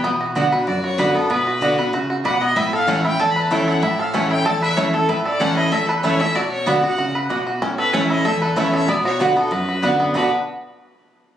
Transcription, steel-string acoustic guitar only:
\new Staff \with { instrumentName = "Steel-string acoustic guitar" } { \time 4/4 \key b \minor \tempo 4 = 190 << { r4 <d b d' fis'>8 <d' fis'>8 r4 <d b d' fis'>8 <d' fis'>8 | r4 <d b d' fis'>8 <d' fis'>8 r2 | r4 <e a cis' e'>8 <cis' e'>8 r4 <e a cis' e'>4 | r4 <e a cis' e'>4 r4 <e a cis' e'>8 <cis' e'>8 |
r4 <e a cis' e'>4 r4 <e a cis' e'>8 <cis' e'>8 | r4 <d b d' fis'>8 <d' fis'>8 r2 | r4 <e a cis' e'>4 r4 <e a cis' e'>4 | r4 <d b d' fis'>8 <d' fis'>8 r4 <d b d' fis'>4 |
<b, d b d' fis'>8 r2. r8 | } \\ { b,2 fis,2 | b,2 cis4 b,4 | a,2 e,2 | a,2 e,2 |
a,2 e,2 | b,2 cis4 b,4 | a,2 e,2 | b,2 fis,2 |
r1 | } >> }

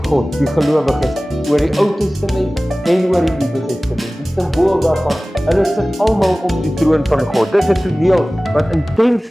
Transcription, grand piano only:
\new Staff \with { instrumentName = "Grand piano" } { \time 4/4 \key a \mixolydian \tempo 4 = 107 r8 b'16 d''16 e''8 fis''16 e''16 d''4. r8 | r8 c''16 d''16 e''8 f''16 e''16 d''4. r8 | b'8. c''8. d''16. e''32 f''4. r8 | cis''8. d''16 e''8 fis''4~ fis''16. fis''32 e''4 | }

